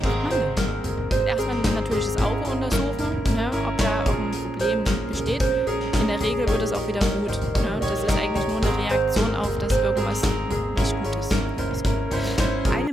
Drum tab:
CC |x---------------|----------------|----------------|----------------|
HH |--x-x-x-x-x-x-x-|x-x-x-x-x-x-x-x-|x-x-x-xxx-x-x-x-|x-x-x-xxx-x-x-xx|
CP |----x-------x---|----x-------x---|----x-------x---|----x-------x---|
SD |----o------oo---|----o-------o---|----o------oo---|----o------oo---|
FT |------oo------o-|------oo------o-|------oo------o-|------oo--o---o-|
BD |o---o---o---o---|o---o---o---o-o-|----o---o---o---|o---o---o---o---|

CC |----------------|----------------|
HH |x-x-x-x-x-x-x-x-|x-x-x-x-x-x-x-x-|
CP |----x-------x---|----x-------x---|
SD |----o------oo---|----o------oo---|
FT |------oo------o-|------oo--o---o-|
BD |o---o---o---o---|o---o---o---o-o-|